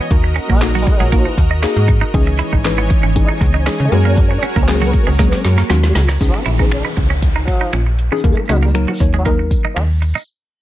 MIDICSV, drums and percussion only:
0, 0, Header, 1, 2, 480
1, 0, Start_track
1, 0, Tempo, 508475
1, 99, Time_signature, 4, 2, 24, 8
1, 9673, End_track
2, 0, Start_track
2, 0, Title_t, "Drums"
2, 101, Note_on_c, 9, 36, 127
2, 101, Note_on_c, 9, 42, 98
2, 195, Note_off_c, 9, 36, 0
2, 196, Note_off_c, 9, 42, 0
2, 339, Note_on_c, 9, 42, 90
2, 433, Note_off_c, 9, 42, 0
2, 466, Note_on_c, 9, 36, 89
2, 560, Note_off_c, 9, 36, 0
2, 577, Note_on_c, 9, 38, 89
2, 580, Note_on_c, 9, 39, 114
2, 580, Note_on_c, 9, 42, 113
2, 672, Note_off_c, 9, 38, 0
2, 674, Note_off_c, 9, 42, 0
2, 675, Note_off_c, 9, 39, 0
2, 819, Note_on_c, 9, 42, 74
2, 822, Note_on_c, 9, 36, 100
2, 913, Note_off_c, 9, 42, 0
2, 917, Note_off_c, 9, 36, 0
2, 1060, Note_on_c, 9, 42, 103
2, 1061, Note_on_c, 9, 36, 93
2, 1155, Note_off_c, 9, 36, 0
2, 1155, Note_off_c, 9, 42, 0
2, 1298, Note_on_c, 9, 36, 84
2, 1302, Note_on_c, 9, 42, 79
2, 1393, Note_off_c, 9, 36, 0
2, 1396, Note_off_c, 9, 42, 0
2, 1537, Note_on_c, 9, 38, 101
2, 1537, Note_on_c, 9, 42, 97
2, 1540, Note_on_c, 9, 39, 127
2, 1631, Note_off_c, 9, 38, 0
2, 1631, Note_off_c, 9, 42, 0
2, 1634, Note_off_c, 9, 39, 0
2, 1780, Note_on_c, 9, 36, 100
2, 1781, Note_on_c, 9, 42, 80
2, 1874, Note_off_c, 9, 36, 0
2, 1875, Note_off_c, 9, 42, 0
2, 2020, Note_on_c, 9, 36, 127
2, 2020, Note_on_c, 9, 42, 98
2, 2115, Note_off_c, 9, 36, 0
2, 2115, Note_off_c, 9, 42, 0
2, 2258, Note_on_c, 9, 42, 89
2, 2353, Note_off_c, 9, 42, 0
2, 2386, Note_on_c, 9, 36, 91
2, 2480, Note_off_c, 9, 36, 0
2, 2498, Note_on_c, 9, 38, 89
2, 2501, Note_on_c, 9, 39, 121
2, 2501, Note_on_c, 9, 42, 116
2, 2592, Note_off_c, 9, 38, 0
2, 2595, Note_off_c, 9, 39, 0
2, 2595, Note_off_c, 9, 42, 0
2, 2740, Note_on_c, 9, 42, 72
2, 2742, Note_on_c, 9, 36, 102
2, 2834, Note_off_c, 9, 42, 0
2, 2837, Note_off_c, 9, 36, 0
2, 2981, Note_on_c, 9, 36, 92
2, 2982, Note_on_c, 9, 42, 104
2, 3075, Note_off_c, 9, 36, 0
2, 3076, Note_off_c, 9, 42, 0
2, 3219, Note_on_c, 9, 36, 87
2, 3222, Note_on_c, 9, 42, 80
2, 3313, Note_off_c, 9, 36, 0
2, 3316, Note_off_c, 9, 42, 0
2, 3458, Note_on_c, 9, 38, 102
2, 3459, Note_on_c, 9, 42, 96
2, 3461, Note_on_c, 9, 39, 127
2, 3553, Note_off_c, 9, 38, 0
2, 3553, Note_off_c, 9, 42, 0
2, 3556, Note_off_c, 9, 39, 0
2, 3701, Note_on_c, 9, 42, 82
2, 3795, Note_off_c, 9, 42, 0
2, 3939, Note_on_c, 9, 42, 98
2, 3940, Note_on_c, 9, 36, 123
2, 4034, Note_off_c, 9, 42, 0
2, 4035, Note_off_c, 9, 36, 0
2, 4179, Note_on_c, 9, 42, 87
2, 4273, Note_off_c, 9, 42, 0
2, 4306, Note_on_c, 9, 36, 87
2, 4400, Note_off_c, 9, 36, 0
2, 4419, Note_on_c, 9, 38, 96
2, 4422, Note_on_c, 9, 39, 115
2, 4422, Note_on_c, 9, 42, 116
2, 4513, Note_off_c, 9, 38, 0
2, 4516, Note_off_c, 9, 42, 0
2, 4517, Note_off_c, 9, 39, 0
2, 4658, Note_on_c, 9, 42, 75
2, 4662, Note_on_c, 9, 36, 101
2, 4753, Note_off_c, 9, 42, 0
2, 4756, Note_off_c, 9, 36, 0
2, 4900, Note_on_c, 9, 36, 93
2, 4900, Note_on_c, 9, 38, 63
2, 4900, Note_on_c, 9, 42, 105
2, 4994, Note_off_c, 9, 38, 0
2, 4994, Note_off_c, 9, 42, 0
2, 4995, Note_off_c, 9, 36, 0
2, 5028, Note_on_c, 9, 38, 63
2, 5123, Note_off_c, 9, 38, 0
2, 5141, Note_on_c, 9, 38, 80
2, 5141, Note_on_c, 9, 42, 78
2, 5235, Note_off_c, 9, 38, 0
2, 5236, Note_off_c, 9, 42, 0
2, 5269, Note_on_c, 9, 38, 70
2, 5363, Note_off_c, 9, 38, 0
2, 5379, Note_on_c, 9, 42, 93
2, 5381, Note_on_c, 9, 38, 94
2, 5473, Note_off_c, 9, 42, 0
2, 5475, Note_off_c, 9, 38, 0
2, 5508, Note_on_c, 9, 38, 87
2, 5602, Note_off_c, 9, 38, 0
2, 5621, Note_on_c, 9, 38, 111
2, 5621, Note_on_c, 9, 46, 78
2, 5715, Note_off_c, 9, 38, 0
2, 5715, Note_off_c, 9, 46, 0
2, 5747, Note_on_c, 9, 38, 98
2, 5842, Note_off_c, 9, 38, 0
2, 5859, Note_on_c, 9, 36, 117
2, 5859, Note_on_c, 9, 42, 92
2, 5859, Note_on_c, 9, 49, 93
2, 5954, Note_off_c, 9, 36, 0
2, 5954, Note_off_c, 9, 42, 0
2, 5954, Note_off_c, 9, 49, 0
2, 6098, Note_on_c, 9, 42, 85
2, 6192, Note_off_c, 9, 42, 0
2, 6225, Note_on_c, 9, 36, 86
2, 6319, Note_off_c, 9, 36, 0
2, 6339, Note_on_c, 9, 42, 109
2, 6340, Note_on_c, 9, 26, 109
2, 6434, Note_off_c, 9, 26, 0
2, 6434, Note_off_c, 9, 42, 0
2, 6578, Note_on_c, 9, 42, 69
2, 6581, Note_on_c, 9, 36, 97
2, 6673, Note_off_c, 9, 42, 0
2, 6675, Note_off_c, 9, 36, 0
2, 6819, Note_on_c, 9, 36, 86
2, 6820, Note_on_c, 9, 42, 100
2, 6914, Note_off_c, 9, 36, 0
2, 6914, Note_off_c, 9, 42, 0
2, 7056, Note_on_c, 9, 36, 82
2, 7060, Note_on_c, 9, 42, 74
2, 7151, Note_off_c, 9, 36, 0
2, 7154, Note_off_c, 9, 42, 0
2, 7296, Note_on_c, 9, 42, 92
2, 7299, Note_on_c, 9, 26, 114
2, 7391, Note_off_c, 9, 42, 0
2, 7393, Note_off_c, 9, 26, 0
2, 7539, Note_on_c, 9, 42, 78
2, 7633, Note_off_c, 9, 42, 0
2, 7779, Note_on_c, 9, 36, 118
2, 7780, Note_on_c, 9, 42, 94
2, 7873, Note_off_c, 9, 36, 0
2, 7874, Note_off_c, 9, 42, 0
2, 8017, Note_on_c, 9, 42, 86
2, 8111, Note_off_c, 9, 42, 0
2, 8259, Note_on_c, 9, 26, 107
2, 8259, Note_on_c, 9, 42, 112
2, 8353, Note_off_c, 9, 42, 0
2, 8354, Note_off_c, 9, 26, 0
2, 8497, Note_on_c, 9, 42, 68
2, 8500, Note_on_c, 9, 36, 93
2, 8591, Note_off_c, 9, 42, 0
2, 8594, Note_off_c, 9, 36, 0
2, 8739, Note_on_c, 9, 36, 84
2, 8739, Note_on_c, 9, 42, 103
2, 8833, Note_off_c, 9, 36, 0
2, 8833, Note_off_c, 9, 42, 0
2, 8976, Note_on_c, 9, 36, 84
2, 8979, Note_on_c, 9, 42, 74
2, 9070, Note_off_c, 9, 36, 0
2, 9073, Note_off_c, 9, 42, 0
2, 9217, Note_on_c, 9, 42, 91
2, 9220, Note_on_c, 9, 26, 117
2, 9311, Note_off_c, 9, 42, 0
2, 9314, Note_off_c, 9, 26, 0
2, 9460, Note_on_c, 9, 42, 76
2, 9554, Note_off_c, 9, 42, 0
2, 9673, End_track
0, 0, End_of_file